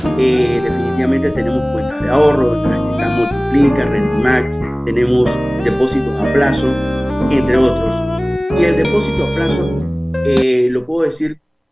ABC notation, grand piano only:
X:1
M:4/4
L:1/8
Q:"Swing 16ths" 1/4=92
K:Eb
V:1 name="Grand piano" clef=bass
[D,F,G,B,]3 z4 z | [E,F,B,C] z2 [E,F,B,CD] z4 | [E,G,B,d] z2 [G,B,Ed]3 [E,G,=A,C] z | z2 [^C,^F,A,^CD]3 [D,F,A,C] z2 |]